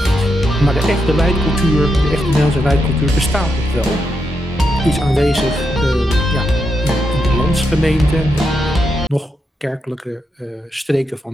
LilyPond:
<<
  \new Staff \with { instrumentName = "Lead electric guitar" } { \time 4/4 \key c \minor \tempo 4 = 79 <g' bes'>8 <bes g'>8 <bes g'>8 <bes g'>8 g'4 r4 | r2 bes''16 g''16 fis''16 f''16 ees''16 c''16 bes'16 g'16 | c''2 r4 <bes' g''>8 <c'' f''>8 | }
  \new Staff \with { instrumentName = "Distorted electric guitar" } { \clef bass \time 4/4 \key c \minor g,8 bes,4 c,4 d,4 ees,8 | c,4 f,4 c,8 c,8 d,8 c,8 | g,8 bes,4 c,4 d,4 ees,8 | }
  \new Staff \with { instrumentName = "Distorted electric guitar" } { \clef bass \time 4/4 \key c \minor g,8 bes,4 c,4 d,4 ees,8 | c,4 f,4 c,8 c,8 d,8 c,8 | g,8 bes,4 c,4 d,4 ees,8 | }
  \new Staff \with { instrumentName = "Distorted electric guitar" } { \clef bass \time 4/4 \key c \minor g,8 bes,4 c,4 d,4 ees,8 | c,4 f,4 c,8 c,8 d,8 c,8 | g,8 bes,4 c,4 d,4 ees,8 | }
  \new Staff \with { instrumentName = "Fingered electric bass" } { \clef bass \time 4/4 \key c \minor g,,8 bes,,4 c,,4 d,,4 ees,,8 | c,,4 f,,4 c,,8 c,,8 d,,8 c,,8 | g,,8 bes,,4 c,,4 d,,4 ees,,8 | }
  \new DrumStaff \with { instrumentName = "Drums" } \drummode { \time 4/4 <bd rb>8 bd8 <rb sn>8 bd8 rb8 bd8 <rb sn>8 bd8 | <cymc bd>4 <rb sn>4 <bd rb>4 <rb sn>4 | <bd rb>8 bd8 <rb sn>8 bd8 rb8 bd8 <rb sn>8 bd8 | }
>>